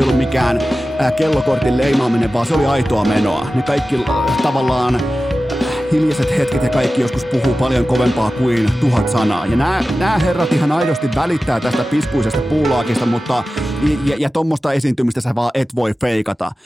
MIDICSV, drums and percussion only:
0, 0, Header, 1, 2, 480
1, 0, Start_track
1, 0, Key_signature, 5, "major"
1, 0, Tempo, 612245
1, 75, Time_signature, 4, 2, 24, 8
1, 11115, End_track
2, 0, Start_track
2, 0, Title_t, "Drums"
2, 2, Note_on_c, 9, 38, 82
2, 73, Note_on_c, 9, 36, 105
2, 73, Note_on_c, 9, 51, 68
2, 77, Note_on_c, 9, 82, 70
2, 80, Note_off_c, 9, 38, 0
2, 152, Note_off_c, 9, 36, 0
2, 152, Note_off_c, 9, 51, 0
2, 156, Note_off_c, 9, 82, 0
2, 232, Note_on_c, 9, 82, 40
2, 310, Note_off_c, 9, 82, 0
2, 320, Note_on_c, 9, 36, 83
2, 320, Note_on_c, 9, 64, 60
2, 320, Note_on_c, 9, 82, 43
2, 398, Note_off_c, 9, 36, 0
2, 398, Note_off_c, 9, 64, 0
2, 398, Note_off_c, 9, 82, 0
2, 470, Note_on_c, 9, 51, 59
2, 471, Note_on_c, 9, 82, 52
2, 475, Note_on_c, 9, 38, 39
2, 549, Note_off_c, 9, 51, 0
2, 549, Note_off_c, 9, 82, 0
2, 553, Note_off_c, 9, 38, 0
2, 556, Note_on_c, 9, 82, 63
2, 558, Note_on_c, 9, 44, 49
2, 558, Note_on_c, 9, 51, 66
2, 559, Note_on_c, 9, 38, 101
2, 634, Note_off_c, 9, 82, 0
2, 636, Note_off_c, 9, 44, 0
2, 636, Note_off_c, 9, 51, 0
2, 637, Note_off_c, 9, 38, 0
2, 709, Note_on_c, 9, 82, 42
2, 787, Note_off_c, 9, 82, 0
2, 795, Note_on_c, 9, 63, 39
2, 795, Note_on_c, 9, 64, 54
2, 795, Note_on_c, 9, 82, 35
2, 874, Note_off_c, 9, 63, 0
2, 874, Note_off_c, 9, 64, 0
2, 874, Note_off_c, 9, 82, 0
2, 953, Note_on_c, 9, 51, 60
2, 954, Note_on_c, 9, 63, 62
2, 954, Note_on_c, 9, 82, 41
2, 1032, Note_off_c, 9, 51, 0
2, 1032, Note_off_c, 9, 63, 0
2, 1032, Note_off_c, 9, 82, 0
2, 1039, Note_on_c, 9, 51, 73
2, 1040, Note_on_c, 9, 82, 71
2, 1045, Note_on_c, 9, 36, 77
2, 1117, Note_off_c, 9, 51, 0
2, 1119, Note_off_c, 9, 82, 0
2, 1123, Note_off_c, 9, 36, 0
2, 1191, Note_on_c, 9, 63, 48
2, 1191, Note_on_c, 9, 82, 45
2, 1268, Note_on_c, 9, 36, 87
2, 1270, Note_off_c, 9, 63, 0
2, 1270, Note_off_c, 9, 82, 0
2, 1280, Note_on_c, 9, 82, 41
2, 1347, Note_off_c, 9, 36, 0
2, 1358, Note_off_c, 9, 82, 0
2, 1429, Note_on_c, 9, 51, 67
2, 1431, Note_on_c, 9, 38, 34
2, 1438, Note_on_c, 9, 63, 68
2, 1438, Note_on_c, 9, 82, 47
2, 1508, Note_off_c, 9, 51, 0
2, 1510, Note_off_c, 9, 38, 0
2, 1514, Note_on_c, 9, 44, 67
2, 1514, Note_on_c, 9, 51, 85
2, 1517, Note_off_c, 9, 63, 0
2, 1517, Note_off_c, 9, 82, 0
2, 1522, Note_on_c, 9, 38, 111
2, 1522, Note_on_c, 9, 82, 61
2, 1593, Note_off_c, 9, 44, 0
2, 1593, Note_off_c, 9, 51, 0
2, 1600, Note_off_c, 9, 38, 0
2, 1601, Note_off_c, 9, 82, 0
2, 1672, Note_on_c, 9, 63, 62
2, 1672, Note_on_c, 9, 82, 42
2, 1750, Note_on_c, 9, 36, 87
2, 1751, Note_off_c, 9, 63, 0
2, 1751, Note_off_c, 9, 82, 0
2, 1756, Note_on_c, 9, 64, 46
2, 1756, Note_on_c, 9, 82, 35
2, 1829, Note_off_c, 9, 36, 0
2, 1834, Note_off_c, 9, 64, 0
2, 1834, Note_off_c, 9, 82, 0
2, 1908, Note_on_c, 9, 51, 44
2, 1916, Note_on_c, 9, 82, 42
2, 1921, Note_on_c, 9, 38, 32
2, 1987, Note_off_c, 9, 51, 0
2, 1993, Note_on_c, 9, 36, 112
2, 1993, Note_on_c, 9, 51, 69
2, 1995, Note_off_c, 9, 82, 0
2, 1999, Note_off_c, 9, 38, 0
2, 2001, Note_on_c, 9, 82, 70
2, 2071, Note_off_c, 9, 51, 0
2, 2072, Note_off_c, 9, 36, 0
2, 2079, Note_off_c, 9, 82, 0
2, 2156, Note_on_c, 9, 82, 44
2, 2234, Note_off_c, 9, 82, 0
2, 2240, Note_on_c, 9, 36, 81
2, 2243, Note_on_c, 9, 64, 61
2, 2243, Note_on_c, 9, 82, 45
2, 2319, Note_off_c, 9, 36, 0
2, 2322, Note_off_c, 9, 64, 0
2, 2322, Note_off_c, 9, 82, 0
2, 2390, Note_on_c, 9, 51, 62
2, 2394, Note_on_c, 9, 38, 39
2, 2394, Note_on_c, 9, 82, 50
2, 2468, Note_off_c, 9, 51, 0
2, 2472, Note_off_c, 9, 38, 0
2, 2473, Note_off_c, 9, 82, 0
2, 2477, Note_on_c, 9, 38, 98
2, 2477, Note_on_c, 9, 44, 46
2, 2477, Note_on_c, 9, 51, 67
2, 2485, Note_on_c, 9, 82, 66
2, 2555, Note_off_c, 9, 44, 0
2, 2555, Note_off_c, 9, 51, 0
2, 2556, Note_off_c, 9, 38, 0
2, 2563, Note_off_c, 9, 82, 0
2, 2636, Note_on_c, 9, 82, 49
2, 2715, Note_off_c, 9, 82, 0
2, 2721, Note_on_c, 9, 63, 42
2, 2721, Note_on_c, 9, 64, 52
2, 2721, Note_on_c, 9, 82, 40
2, 2800, Note_off_c, 9, 63, 0
2, 2800, Note_off_c, 9, 64, 0
2, 2800, Note_off_c, 9, 82, 0
2, 2872, Note_on_c, 9, 51, 56
2, 2878, Note_on_c, 9, 63, 59
2, 2878, Note_on_c, 9, 82, 44
2, 2950, Note_off_c, 9, 51, 0
2, 2957, Note_off_c, 9, 63, 0
2, 2957, Note_off_c, 9, 82, 0
2, 2958, Note_on_c, 9, 51, 77
2, 2962, Note_on_c, 9, 82, 65
2, 2966, Note_on_c, 9, 36, 74
2, 3036, Note_off_c, 9, 51, 0
2, 3040, Note_off_c, 9, 82, 0
2, 3044, Note_off_c, 9, 36, 0
2, 3111, Note_on_c, 9, 63, 45
2, 3111, Note_on_c, 9, 82, 45
2, 3189, Note_off_c, 9, 63, 0
2, 3189, Note_off_c, 9, 82, 0
2, 3189, Note_on_c, 9, 36, 93
2, 3203, Note_on_c, 9, 82, 44
2, 3267, Note_off_c, 9, 36, 0
2, 3282, Note_off_c, 9, 82, 0
2, 3351, Note_on_c, 9, 51, 62
2, 3353, Note_on_c, 9, 38, 37
2, 3359, Note_on_c, 9, 63, 74
2, 3359, Note_on_c, 9, 82, 50
2, 3429, Note_off_c, 9, 51, 0
2, 3431, Note_off_c, 9, 38, 0
2, 3435, Note_on_c, 9, 44, 58
2, 3435, Note_on_c, 9, 51, 84
2, 3437, Note_off_c, 9, 63, 0
2, 3437, Note_off_c, 9, 82, 0
2, 3438, Note_on_c, 9, 82, 64
2, 3443, Note_on_c, 9, 38, 113
2, 3514, Note_off_c, 9, 44, 0
2, 3514, Note_off_c, 9, 51, 0
2, 3516, Note_off_c, 9, 82, 0
2, 3521, Note_off_c, 9, 38, 0
2, 3594, Note_on_c, 9, 63, 65
2, 3594, Note_on_c, 9, 82, 43
2, 3670, Note_on_c, 9, 36, 91
2, 3672, Note_off_c, 9, 63, 0
2, 3672, Note_off_c, 9, 82, 0
2, 3675, Note_on_c, 9, 64, 50
2, 3675, Note_on_c, 9, 82, 38
2, 3749, Note_off_c, 9, 36, 0
2, 3754, Note_off_c, 9, 64, 0
2, 3754, Note_off_c, 9, 82, 0
2, 3830, Note_on_c, 9, 51, 43
2, 3838, Note_on_c, 9, 82, 41
2, 3909, Note_off_c, 9, 51, 0
2, 3913, Note_on_c, 9, 51, 62
2, 3914, Note_on_c, 9, 36, 105
2, 3917, Note_off_c, 9, 82, 0
2, 3924, Note_on_c, 9, 82, 62
2, 3991, Note_off_c, 9, 51, 0
2, 3992, Note_off_c, 9, 36, 0
2, 4003, Note_off_c, 9, 82, 0
2, 4073, Note_on_c, 9, 82, 40
2, 4152, Note_off_c, 9, 82, 0
2, 4161, Note_on_c, 9, 36, 74
2, 4165, Note_on_c, 9, 64, 55
2, 4165, Note_on_c, 9, 82, 41
2, 4239, Note_off_c, 9, 36, 0
2, 4243, Note_off_c, 9, 64, 0
2, 4243, Note_off_c, 9, 82, 0
2, 4309, Note_on_c, 9, 51, 62
2, 4314, Note_on_c, 9, 82, 52
2, 4387, Note_off_c, 9, 51, 0
2, 4393, Note_off_c, 9, 82, 0
2, 4396, Note_on_c, 9, 44, 47
2, 4396, Note_on_c, 9, 51, 64
2, 4397, Note_on_c, 9, 38, 105
2, 4401, Note_on_c, 9, 82, 70
2, 4475, Note_off_c, 9, 44, 0
2, 4475, Note_off_c, 9, 51, 0
2, 4476, Note_off_c, 9, 38, 0
2, 4479, Note_off_c, 9, 82, 0
2, 4552, Note_on_c, 9, 82, 41
2, 4631, Note_off_c, 9, 82, 0
2, 4640, Note_on_c, 9, 63, 41
2, 4640, Note_on_c, 9, 64, 55
2, 4640, Note_on_c, 9, 82, 43
2, 4719, Note_off_c, 9, 63, 0
2, 4719, Note_off_c, 9, 64, 0
2, 4719, Note_off_c, 9, 82, 0
2, 4791, Note_on_c, 9, 51, 57
2, 4793, Note_on_c, 9, 63, 59
2, 4793, Note_on_c, 9, 82, 44
2, 4869, Note_off_c, 9, 51, 0
2, 4872, Note_off_c, 9, 63, 0
2, 4872, Note_off_c, 9, 82, 0
2, 4879, Note_on_c, 9, 51, 80
2, 4879, Note_on_c, 9, 82, 66
2, 4886, Note_on_c, 9, 36, 76
2, 4957, Note_off_c, 9, 51, 0
2, 4957, Note_off_c, 9, 82, 0
2, 4965, Note_off_c, 9, 36, 0
2, 5032, Note_on_c, 9, 63, 43
2, 5032, Note_on_c, 9, 82, 45
2, 5110, Note_off_c, 9, 63, 0
2, 5110, Note_off_c, 9, 82, 0
2, 5110, Note_on_c, 9, 36, 94
2, 5123, Note_on_c, 9, 82, 39
2, 5188, Note_off_c, 9, 36, 0
2, 5201, Note_off_c, 9, 82, 0
2, 5272, Note_on_c, 9, 51, 64
2, 5282, Note_on_c, 9, 63, 70
2, 5282, Note_on_c, 9, 82, 50
2, 5350, Note_off_c, 9, 51, 0
2, 5359, Note_on_c, 9, 44, 66
2, 5359, Note_on_c, 9, 51, 94
2, 5361, Note_off_c, 9, 63, 0
2, 5361, Note_off_c, 9, 82, 0
2, 5365, Note_on_c, 9, 82, 64
2, 5366, Note_on_c, 9, 38, 117
2, 5437, Note_off_c, 9, 44, 0
2, 5437, Note_off_c, 9, 51, 0
2, 5444, Note_off_c, 9, 82, 0
2, 5445, Note_off_c, 9, 38, 0
2, 5513, Note_on_c, 9, 63, 59
2, 5513, Note_on_c, 9, 82, 45
2, 5591, Note_off_c, 9, 63, 0
2, 5591, Note_off_c, 9, 82, 0
2, 5593, Note_on_c, 9, 36, 78
2, 5596, Note_on_c, 9, 64, 48
2, 5596, Note_on_c, 9, 82, 36
2, 5671, Note_off_c, 9, 36, 0
2, 5674, Note_off_c, 9, 64, 0
2, 5674, Note_off_c, 9, 82, 0
2, 5753, Note_on_c, 9, 51, 42
2, 5756, Note_on_c, 9, 82, 44
2, 5831, Note_off_c, 9, 51, 0
2, 5834, Note_off_c, 9, 82, 0
2, 5836, Note_on_c, 9, 36, 105
2, 5836, Note_on_c, 9, 51, 68
2, 5840, Note_on_c, 9, 82, 70
2, 5914, Note_off_c, 9, 36, 0
2, 5914, Note_off_c, 9, 51, 0
2, 5918, Note_off_c, 9, 82, 0
2, 5991, Note_on_c, 9, 82, 42
2, 6069, Note_off_c, 9, 82, 0
2, 6080, Note_on_c, 9, 64, 59
2, 6080, Note_on_c, 9, 82, 41
2, 6083, Note_on_c, 9, 36, 83
2, 6159, Note_off_c, 9, 64, 0
2, 6159, Note_off_c, 9, 82, 0
2, 6161, Note_off_c, 9, 36, 0
2, 6232, Note_on_c, 9, 82, 51
2, 6233, Note_on_c, 9, 51, 64
2, 6311, Note_off_c, 9, 51, 0
2, 6311, Note_off_c, 9, 82, 0
2, 6318, Note_on_c, 9, 44, 50
2, 6318, Note_on_c, 9, 51, 70
2, 6318, Note_on_c, 9, 82, 64
2, 6319, Note_on_c, 9, 38, 101
2, 6396, Note_off_c, 9, 82, 0
2, 6397, Note_off_c, 9, 38, 0
2, 6397, Note_off_c, 9, 44, 0
2, 6397, Note_off_c, 9, 51, 0
2, 6472, Note_on_c, 9, 82, 43
2, 6551, Note_off_c, 9, 82, 0
2, 6556, Note_on_c, 9, 63, 39
2, 6556, Note_on_c, 9, 64, 54
2, 6556, Note_on_c, 9, 82, 42
2, 6634, Note_off_c, 9, 63, 0
2, 6634, Note_off_c, 9, 64, 0
2, 6634, Note_off_c, 9, 82, 0
2, 6712, Note_on_c, 9, 63, 59
2, 6712, Note_on_c, 9, 82, 40
2, 6715, Note_on_c, 9, 51, 51
2, 6790, Note_off_c, 9, 63, 0
2, 6790, Note_off_c, 9, 82, 0
2, 6794, Note_off_c, 9, 51, 0
2, 6801, Note_on_c, 9, 51, 75
2, 6801, Note_on_c, 9, 82, 66
2, 6808, Note_on_c, 9, 36, 71
2, 6879, Note_off_c, 9, 51, 0
2, 6879, Note_off_c, 9, 82, 0
2, 6886, Note_off_c, 9, 36, 0
2, 6953, Note_on_c, 9, 63, 45
2, 6953, Note_on_c, 9, 82, 46
2, 7031, Note_off_c, 9, 63, 0
2, 7031, Note_off_c, 9, 82, 0
2, 7031, Note_on_c, 9, 36, 105
2, 7042, Note_on_c, 9, 82, 42
2, 7109, Note_off_c, 9, 36, 0
2, 7120, Note_off_c, 9, 82, 0
2, 7193, Note_on_c, 9, 51, 65
2, 7195, Note_on_c, 9, 38, 32
2, 7201, Note_on_c, 9, 63, 76
2, 7201, Note_on_c, 9, 82, 50
2, 7271, Note_off_c, 9, 51, 0
2, 7273, Note_off_c, 9, 38, 0
2, 7279, Note_off_c, 9, 63, 0
2, 7279, Note_off_c, 9, 82, 0
2, 7286, Note_on_c, 9, 82, 55
2, 7364, Note_off_c, 9, 82, 0
2, 7439, Note_on_c, 9, 63, 61
2, 7439, Note_on_c, 9, 82, 44
2, 7518, Note_off_c, 9, 63, 0
2, 7518, Note_off_c, 9, 82, 0
2, 7521, Note_on_c, 9, 64, 46
2, 7521, Note_on_c, 9, 82, 37
2, 7599, Note_off_c, 9, 64, 0
2, 7599, Note_off_c, 9, 82, 0
2, 7683, Note_on_c, 9, 38, 79
2, 7684, Note_on_c, 9, 82, 41
2, 7755, Note_on_c, 9, 36, 99
2, 7755, Note_on_c, 9, 51, 68
2, 7762, Note_off_c, 9, 38, 0
2, 7763, Note_off_c, 9, 82, 0
2, 7765, Note_on_c, 9, 82, 65
2, 7833, Note_off_c, 9, 36, 0
2, 7833, Note_off_c, 9, 51, 0
2, 7844, Note_off_c, 9, 82, 0
2, 7916, Note_on_c, 9, 82, 41
2, 7995, Note_off_c, 9, 82, 0
2, 7996, Note_on_c, 9, 51, 62
2, 8002, Note_on_c, 9, 36, 80
2, 8007, Note_on_c, 9, 82, 38
2, 8074, Note_off_c, 9, 51, 0
2, 8081, Note_off_c, 9, 36, 0
2, 8086, Note_off_c, 9, 82, 0
2, 8152, Note_on_c, 9, 51, 43
2, 8156, Note_on_c, 9, 38, 36
2, 8157, Note_on_c, 9, 82, 47
2, 8231, Note_off_c, 9, 51, 0
2, 8235, Note_off_c, 9, 38, 0
2, 8236, Note_off_c, 9, 82, 0
2, 8240, Note_on_c, 9, 44, 51
2, 8240, Note_on_c, 9, 51, 63
2, 8241, Note_on_c, 9, 38, 93
2, 8242, Note_on_c, 9, 82, 69
2, 8319, Note_off_c, 9, 44, 0
2, 8319, Note_off_c, 9, 51, 0
2, 8320, Note_off_c, 9, 38, 0
2, 8321, Note_off_c, 9, 82, 0
2, 8396, Note_on_c, 9, 82, 41
2, 8474, Note_off_c, 9, 82, 0
2, 8475, Note_on_c, 9, 51, 53
2, 8482, Note_on_c, 9, 63, 40
2, 8482, Note_on_c, 9, 64, 52
2, 8482, Note_on_c, 9, 82, 39
2, 8554, Note_off_c, 9, 51, 0
2, 8561, Note_off_c, 9, 63, 0
2, 8561, Note_off_c, 9, 64, 0
2, 8561, Note_off_c, 9, 82, 0
2, 8637, Note_on_c, 9, 63, 62
2, 8637, Note_on_c, 9, 82, 42
2, 8715, Note_off_c, 9, 63, 0
2, 8715, Note_off_c, 9, 82, 0
2, 8720, Note_on_c, 9, 51, 77
2, 8723, Note_on_c, 9, 82, 68
2, 8727, Note_on_c, 9, 36, 71
2, 8798, Note_off_c, 9, 51, 0
2, 8801, Note_off_c, 9, 82, 0
2, 8805, Note_off_c, 9, 36, 0
2, 8872, Note_on_c, 9, 82, 46
2, 8950, Note_off_c, 9, 82, 0
2, 8950, Note_on_c, 9, 36, 96
2, 8956, Note_on_c, 9, 51, 49
2, 8961, Note_on_c, 9, 82, 43
2, 9028, Note_off_c, 9, 36, 0
2, 9035, Note_off_c, 9, 51, 0
2, 9040, Note_off_c, 9, 82, 0
2, 9110, Note_on_c, 9, 51, 47
2, 9112, Note_on_c, 9, 38, 36
2, 9119, Note_on_c, 9, 63, 73
2, 9119, Note_on_c, 9, 82, 47
2, 9188, Note_off_c, 9, 51, 0
2, 9190, Note_off_c, 9, 38, 0
2, 9196, Note_on_c, 9, 44, 59
2, 9196, Note_on_c, 9, 51, 84
2, 9197, Note_off_c, 9, 63, 0
2, 9197, Note_off_c, 9, 82, 0
2, 9201, Note_on_c, 9, 82, 57
2, 9203, Note_on_c, 9, 38, 100
2, 9274, Note_off_c, 9, 44, 0
2, 9274, Note_off_c, 9, 51, 0
2, 9280, Note_off_c, 9, 82, 0
2, 9282, Note_off_c, 9, 38, 0
2, 9350, Note_on_c, 9, 63, 62
2, 9350, Note_on_c, 9, 82, 41
2, 9428, Note_off_c, 9, 63, 0
2, 9428, Note_off_c, 9, 82, 0
2, 9430, Note_on_c, 9, 51, 58
2, 9430, Note_on_c, 9, 64, 49
2, 9430, Note_on_c, 9, 82, 36
2, 9431, Note_on_c, 9, 36, 85
2, 9508, Note_off_c, 9, 64, 0
2, 9508, Note_off_c, 9, 82, 0
2, 9509, Note_off_c, 9, 51, 0
2, 9510, Note_off_c, 9, 36, 0
2, 9592, Note_on_c, 9, 51, 29
2, 9593, Note_on_c, 9, 82, 41
2, 9670, Note_off_c, 9, 51, 0
2, 9671, Note_off_c, 9, 82, 0
2, 9675, Note_on_c, 9, 36, 104
2, 9677, Note_on_c, 9, 51, 61
2, 9680, Note_on_c, 9, 82, 69
2, 9753, Note_off_c, 9, 36, 0
2, 9755, Note_off_c, 9, 51, 0
2, 9758, Note_off_c, 9, 82, 0
2, 9830, Note_on_c, 9, 82, 38
2, 9909, Note_off_c, 9, 82, 0
2, 9917, Note_on_c, 9, 51, 67
2, 9921, Note_on_c, 9, 82, 39
2, 9995, Note_off_c, 9, 51, 0
2, 10000, Note_off_c, 9, 82, 0
2, 10071, Note_on_c, 9, 82, 50
2, 10077, Note_on_c, 9, 38, 41
2, 10150, Note_off_c, 9, 82, 0
2, 10155, Note_off_c, 9, 38, 0
2, 10158, Note_on_c, 9, 82, 66
2, 10160, Note_on_c, 9, 44, 47
2, 10160, Note_on_c, 9, 51, 65
2, 10161, Note_on_c, 9, 38, 108
2, 10236, Note_off_c, 9, 82, 0
2, 10238, Note_off_c, 9, 44, 0
2, 10238, Note_off_c, 9, 51, 0
2, 10239, Note_off_c, 9, 38, 0
2, 10312, Note_on_c, 9, 82, 45
2, 10391, Note_off_c, 9, 82, 0
2, 10394, Note_on_c, 9, 51, 54
2, 10396, Note_on_c, 9, 63, 37
2, 10396, Note_on_c, 9, 64, 56
2, 10396, Note_on_c, 9, 82, 37
2, 10473, Note_off_c, 9, 51, 0
2, 10474, Note_off_c, 9, 63, 0
2, 10474, Note_off_c, 9, 64, 0
2, 10474, Note_off_c, 9, 82, 0
2, 10554, Note_on_c, 9, 51, 41
2, 10555, Note_on_c, 9, 63, 59
2, 10555, Note_on_c, 9, 82, 44
2, 10633, Note_off_c, 9, 51, 0
2, 10634, Note_off_c, 9, 63, 0
2, 10634, Note_off_c, 9, 82, 0
2, 10638, Note_on_c, 9, 82, 69
2, 10640, Note_on_c, 9, 51, 77
2, 10646, Note_on_c, 9, 36, 79
2, 10716, Note_off_c, 9, 82, 0
2, 10719, Note_off_c, 9, 51, 0
2, 10725, Note_off_c, 9, 36, 0
2, 10789, Note_on_c, 9, 82, 48
2, 10867, Note_off_c, 9, 82, 0
2, 10869, Note_on_c, 9, 36, 93
2, 10877, Note_on_c, 9, 51, 54
2, 10881, Note_on_c, 9, 82, 44
2, 10948, Note_off_c, 9, 36, 0
2, 10955, Note_off_c, 9, 51, 0
2, 10960, Note_off_c, 9, 82, 0
2, 11031, Note_on_c, 9, 51, 47
2, 11038, Note_on_c, 9, 63, 65
2, 11038, Note_on_c, 9, 82, 50
2, 11109, Note_off_c, 9, 51, 0
2, 11115, Note_off_c, 9, 63, 0
2, 11115, Note_off_c, 9, 82, 0
2, 11115, End_track
0, 0, End_of_file